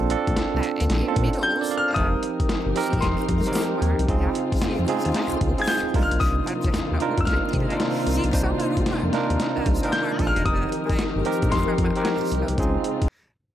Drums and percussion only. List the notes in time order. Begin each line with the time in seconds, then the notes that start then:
0.10 closed hi-hat
0.27 kick, closed hi-hat
0.37 snare, closed hi-hat
0.63 closed hi-hat
0.80 closed hi-hat
0.90 snare, closed hi-hat
1.16 kick, closed hi-hat
1.33 closed hi-hat
1.96 kick, closed hi-hat
2.23 closed hi-hat
2.40 kick, closed hi-hat
2.49 snare, closed hi-hat
2.76 closed hi-hat
2.93 kick, closed hi-hat
3.02 kick, snare, closed hi-hat
3.29 kick, closed hi-hat
3.46 closed hi-hat
3.55 snare, closed hi-hat
3.82 closed hi-hat
3.99 closed hi-hat
4.09 kick, closed hi-hat
4.35 closed hi-hat
4.52 kick, closed hi-hat
4.62 snare, closed hi-hat
4.88 closed hi-hat
5.05 closed hi-hat
5.14 snare, closed hi-hat
5.41 kick, closed hi-hat
5.58 closed hi-hat
5.68 snare, closed hi-hat
5.94 kick, closed hi-hat
6.11 closed hi-hat
6.21 kick, closed hi-hat
6.47 closed hi-hat
6.64 kick, closed hi-hat
6.74 snare, closed hi-hat
7.00 closed hi-hat
7.17 kick, closed hi-hat
7.27 kick, snare, closed hi-hat
7.53 kick, closed hi-hat
7.70 closed hi-hat
7.80 snare, closed hi-hat
8.07 closed hi-hat
8.24 closed hi-hat
8.33 kick, closed hi-hat
8.60 closed hi-hat
8.77 kick, closed hi-hat
8.86 snare, closed hi-hat
9.13 snare, closed hi-hat
9.30 closed hi-hat
9.40 snare, closed hi-hat
9.66 kick, closed hi-hat
9.83 closed hi-hat
9.93 snare, closed hi-hat
10.19 kick, closed hi-hat
10.36 closed hi-hat
10.46 kick, closed hi-hat
10.72 closed hi-hat
10.90 kick, closed hi-hat
10.99 snare, closed hi-hat
11.25 closed hi-hat
11.42 kick, closed hi-hat
11.52 kick, snare, closed hi-hat
11.78 kick, closed hi-hat
11.96 closed hi-hat
12.05 snare, closed hi-hat
12.32 closed hi-hat
12.48 closed hi-hat
12.58 kick, closed hi-hat
12.84 closed hi-hat
13.02 kick, closed hi-hat